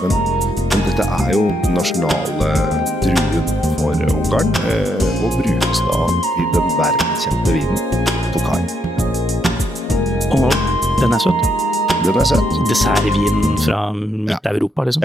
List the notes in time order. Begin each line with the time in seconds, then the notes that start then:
Already playing: A#3 C#4 F4 G#4 D#5
0.09 F1 G3 G#3 D#4 F4 A#4 A#5, kick, open hi-hat, high bongo, high conga, shaker
0.26 open hi-hat
0.41 shaker
0.57 F1, open hi-hat, high conga, shaker
0.71 G#5, clap, open hi-hat, shaker
0.87 open hi-hat
1.02 F1, shaker
1.18 C2 F5, open hi-hat, high conga, shaker
1.33 G5, open hi-hat, shaker
1.49 low conga
1.62 G#3 D#4 F4 G4 D#5, kick, high conga, shaker
1.79 F5, open hi-hat, shaker
1.94 F5, open hi-hat, shaker
2.10 clap, open hi-hat, high conga, low conga
2.25 G5, shaker
2.41 G#1, open hi-hat, shaker
2.54 G#3 C4 D#4 G4 C5, kick, open hi-hat, high bongo, high conga, shaker
2.71 D#2, open hi-hat
2.86 shaker
3.02 G#1, open hi-hat, high bongo, high conga, shaker
3.16 clap, open hi-hat, shaker
3.32 open hi-hat
3.47 G#1, shaker
3.63 D#2, open hi-hat, high conga, shaker
3.78 D#2, open hi-hat, shaker
3.93 open hi-hat, low conga
4.07 G#3 C4 D#4 G4 C5, kick, high conga, shaker
4.24 G#1, open hi-hat, shaker
4.39 open hi-hat, shaker
4.55 kick, clap, open hi-hat, high conga, low conga
4.70 G#1, kick, shaker
4.85 open hi-hat, shaker
4.99 A#1 A#3 C#4 F4 G#4 C5 G#5, kick, open hi-hat, crash, high bongo, high conga, shaker
5.16 open hi-hat
5.31 shaker
5.47 A#1, open hi-hat, high conga, shaker
5.62 C6, clap, open hi-hat, shaker
5.77 open hi-hat
5.92 A#1, shaker
6.08 F2, open hi-hat, high conga, shaker
6.23 A#5, open hi-hat, shaker
6.39 low conga
6.52 A#3 C#4 F4 G#4 D#5, kick, high conga, shaker
6.69 open hi-hat, shaker
6.84 open hi-hat, shaker
7.00 clap, open hi-hat, high conga, low conga
7.15 shaker
7.31 A#1, open hi-hat, shaker
7.44 A#3 C#4 F4 G#4 C5 G#5, kick, open hi-hat, high bongo, high conga, shaker
7.61 F1, open hi-hat
7.77 shaker
7.92 A#1, open hi-hat, high bongo, high conga, shaker
8.07 clap, open hi-hat, shaker
8.23 open hi-hat
8.38 A#1, shaker
8.53 F2, open hi-hat, high conga, shaker
8.68 open hi-hat, shaker
8.84 low conga
8.97 A#1 A#3 C#4 F4 G#4 D#5, kick, high conga, shaker
9.14 open hi-hat, shaker
9.29 open hi-hat, shaker
9.45 A#1, kick, clap, open hi-hat, high conga, low conga
9.60 kick, shaker
9.75 open hi-hat, shaker
9.88 F1 G3 G#3 D#4 F4 A#4 G#5, kick, open hi-hat, high bongo, high conga, shaker
10.06 open hi-hat
10.21 shaker
10.37 F1, open hi-hat, high conga, shaker
10.51 C6, clap, open hi-hat, shaker
10.67 open hi-hat
10.82 F1, shaker
10.98 C2, open hi-hat, high conga, shaker
11.12 A#5, open hi-hat, shaker
11.29 low conga
11.41 G#3 D#4 F4 G4 D#5, kick, high conga, shaker
11.59 open hi-hat, shaker
11.73 open hi-hat, shaker
11.89 clap, open hi-hat, high conga, low conga
12.04 shaker
12.20 G#1, open hi-hat, shaker
12.34 G#3 C4 D#4 G4 C5 C6, kick, open hi-hat, high bongo, high conga, shaker
12.50 D#2, open hi-hat
12.66 shaker
12.81 G#1, open hi-hat, high bongo, high conga, shaker
12.96 clap, open hi-hat, shaker
13.12 open hi-hat
13.27 G#1, shaker
13.43 D#2, open hi-hat, high conga, shaker
13.57 D#2, open hi-hat, shaker